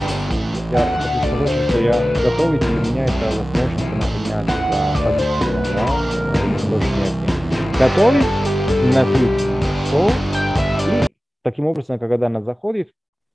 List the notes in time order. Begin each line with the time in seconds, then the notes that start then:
Already playing: G1
0.07 G2 D3 G3 B3 D4 G4, closed hi-hat, tambourine
0.19 tambourine
0.30 A1 A2 E3 A3, muted overdriven electric guitar stroke, kick, closed hi-hat
0.53 A2 E3, muted overdriven electric guitar stroke, closed hi-hat
0.75 E2 A2 E3 A3 C4 E4 F#5, kick, snare, closed hi-hat
1.00 D2 D3 A3 D4, muted overdriven electric guitar stroke, closed hi-hat
1.22 D3 F#3 A3 D4 D5, kick, closed hi-hat
1.46 D3 A3 D4 C5, muted overdriven electric guitar stroke, closed hi-hat
1.67 B1 D3 A3 B4, muted overdriven electric guitar stroke, kick, snare, closed hi-hat
1.92 D3 F#3 A3 D4, closed hi-hat
2.15 A#1 A#2 D3 A#3, muted overdriven electric guitar stroke, kick, closed hi-hat
2.19 A#4
2.38 A#2 D3, muted overdriven electric guitar stroke, closed hi-hat
2.61 B1 A#2 D3 F3 A#3 D4, kick, snare, closed hi-hat
2.84 A#2 D3, muted overdriven electric guitar stroke, closed hi-hat
3.07 C2 C3 E3 G3 C4 E4, kick, closed hi-hat
3.31 C3 E3, muted overdriven electric guitar stroke, closed hi-hat
3.54 E2 C3 E3, muted overdriven electric guitar stroke, kick, snare, closed hi-hat
3.78 B1 C3 E3 G3 C4 E4, closed hi-hat
4.01 A1 A2 E3 A3, muted overdriven electric guitar stroke, kick, closed hi-hat
4.25 A2 E3, muted overdriven electric guitar stroke, closed hi-hat
4.47 E2 A2 E3 A3 C4 E4 F#5, kick, snare, closed hi-hat
4.71 D2 D3 A3 D4, muted overdriven electric guitar stroke, closed hi-hat
4.94 D3 F#3 A3 D4 D5, kick, closed hi-hat
5.17 D3 A3 D4 C5, muted overdriven electric guitar stroke, closed hi-hat
5.40 B1 D3 A3 B4, muted overdriven electric guitar stroke, kick, snare, closed hi-hat
5.64 D3 F#3 A3 D4, closed hi-hat
5.76 snare
5.87 A#1 A#2 D3 A#3 A#4, muted overdriven electric guitar stroke, kick, closed hi-hat
6.11 A#2 D3, muted overdriven electric guitar stroke, closed hi-hat
6.34 G2 A#2 D3 F3 A#3 D4, kick, snare, closed hi-hat
6.57 A#2 D3, muted overdriven electric guitar stroke, closed hi-hat
6.81 C2 C3 E3 G3 C4 E4, kick, closed hi-hat
7.03 C3 E3, muted overdriven electric guitar stroke, closed hi-hat
7.27 E2 C3 E3, muted overdriven electric guitar stroke, kick, snare, closed hi-hat
7.51 G#1 C3 E3 G3 C4 E4, snare, closed hi-hat
7.73 G1 G2 D3 G3 B3 D4 G4, kick, crash
7.77 D4
7.98 D5, closed hi-hat
8.20 G1 A4, kick, snare, closed hi-hat
8.45 G4, closed hi-hat
8.68 G2 D3 G3 B3 D4 A4, kick, closed hi-hat
8.92 G4, closed hi-hat
9.14 B1, kick, snare, closed hi-hat
9.38 closed hi-hat
9.61 G1 G2 D3 G3 B3 D4 G4, kick, closed hi-hat
9.85 closed hi-hat
10.08 G1, kick, snare, closed hi-hat
10.33 G5, closed hi-hat
10.55 G1 G2 D3 G3 B3 D4 E5, kick, closed hi-hat
10.79 D5, closed hi-hat
11.02 B1, kick, snare, closed hi-hat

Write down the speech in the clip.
Я хочу сказать, что я готовить для меня это возможность наполняться позитива, да, и угу. хорошей энергии. Готовить, накрыть стол, и таким образом, когда она заходит,